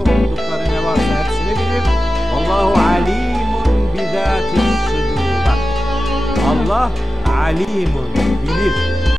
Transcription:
0.05 A1 A2 G3 A3 B3 C#4 E4 G4 A4 B4, kick, ride
0.36 E5, ride
0.65 A4, kick, ride
0.94 A1 A2 G3 B3 C#4, snare, ride
0.99 G4
1.25 A4, ride
1.55 E2 G4, snare, ride
1.85 A1 E4, kick, ride
2.15 ride
2.45 ride
2.74 A1 A2 G3 B3 C#4 A5, snare, ride
3.05 F#5, ride
3.35 A5, ride
3.64 A1 A3 C#4 E4 G4 B4, kick, ride
3.96 E5, ride
4.25 A4, kick, ride
4.54 A1 A2 G3 B3 C#4, snare, ride
4.58 G4
4.86 A4, ride
5.16 E2 G4, snare, ride
5.46 A1 C#4, kick, ride
5.76 ride
6.06 ride
6.35 A1 A2 G3 B3 C#4, snare, ride
6.66 ride
6.96 ride
7.24 A1 A3 C#4 E4 G4 A4 B5, kick, ride
7.56 ride
7.86 kick, ride
8.14 A1 A2 G3 B3 C#4, snare, ride
8.46 C5, ride
8.76 E2, ride
9.06 A1, kick, ride

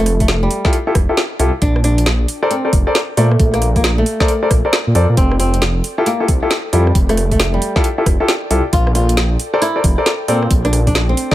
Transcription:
Already playing: F1 A4 D5 G5
0.00 A3
0.06 cross-stick, open hi-hat
0.20 A3, kick, open hi-hat
0.28 snare, closed hi-hat
0.43 G3
0.51 open hi-hat
0.65 E4 F4 G4 A4, kick, snare
0.73 closed hi-hat
0.87 E4 F4 G4 A4
0.95 F1, kick, cross-stick, open hi-hat
1.09 E4 F4 G4 A4
1.17 snare, closed hi-hat
1.39 C2 E4 F4 G4 A4, open hi-hat
1.62 A#1 D4, kick, closed hi-hat
1.76 cross-stick
1.84 D4, cross-stick, open hi-hat
1.98 closed hi-hat
2.06 snare, closed hi-hat
2.28 open hi-hat
2.42 A4 A#4 C5 D5
2.51 C4, closed hi-hat
2.65 A4 A#4 C5 D5
2.73 F1, kick, open hi-hat
2.87 A4 A#4 C5 D5
2.95 snare, closed hi-hat
3.17 A#2 A3 A4 A#4 C5 D5, open hi-hat
3.31 cross-stick
3.40 A#1, kick, closed hi-hat
3.54 A#3, cross-stick, closed hi-hat
3.62 cross-stick, open hi-hat
3.76 A#3, kick, open hi-hat
3.84 snare, closed hi-hat
3.98 A3
4.06 open hi-hat
4.20 A4 A#4 C5 D5, kick, snare
4.28 closed hi-hat
4.43 A4 A#4 C5 D5
4.51 A#1, kick, cross-stick, open hi-hat
4.65 A4 A#4 C5 D5
4.73 snare, closed hi-hat
4.87 A#2
4.95 F2 A4 A#4 C5 D5, open hi-hat
5.09 A#2
5.17 F1 C4, kick, closed hi-hat
5.31 cross-stick
5.39 C4, cross-stick, open hi-hat
5.54 closed hi-hat
5.62 snare, closed hi-hat
5.84 open hi-hat
5.98 E4 F4 G4 A4
6.06 A#3, closed hi-hat
6.20 E4 F4 G4 A4
6.28 C2, kick, open hi-hat
6.43 E4 F4 G4 A4
6.51 snare, closed hi-hat
6.73 F2 G3 E4 F4 G4 A4, open hi-hat
6.87 cross-stick
6.95 F1, kick, closed hi-hat
7.09 A3, cross-stick, closed hi-hat
7.17 cross-stick, open hi-hat
7.31 A3, kick, open hi-hat
7.40 snare, closed hi-hat
7.54 G3
7.62 open hi-hat
7.76 E4 F4 G4 A4, kick, snare
7.84 closed hi-hat
7.98 E4 F4 G4 A4
8.06 F1, kick, cross-stick, open hi-hat
8.20 E4 F4 G4 A4
8.28 snare, closed hi-hat
8.51 C2 E4 F4 G4 A4, open hi-hat
8.73 A#1 F4, kick, closed hi-hat
8.87 cross-stick
8.95 F4, cross-stick, open hi-hat
9.09 closed hi-hat
9.17 snare, closed hi-hat
9.39 open hi-hat
9.54 A4 A#4 C5 D5
9.62 E4, closed hi-hat
9.76 A4 A#4 C5 D5
9.84 F1, kick, open hi-hat
9.98 A4 A#4 C5 D5
10.06 snare, closed hi-hat
10.28 A#2 C4 A4 A#4 C5 D5, open hi-hat
10.42 cross-stick
10.51 A#1, kick, closed hi-hat
10.65 D4, cross-stick, closed hi-hat
10.73 cross-stick, open hi-hat
10.87 D4, kick, open hi-hat
10.95 snare, closed hi-hat
11.09 C4
11.17 open hi-hat

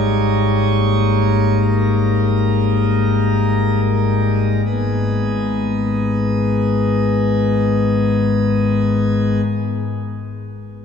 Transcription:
Already playing: G#1 G#2 G3 A#3 D#4 C#5
1.62 A#4
4.65 G#1 G#2 D#3 B3 D#4 G#4

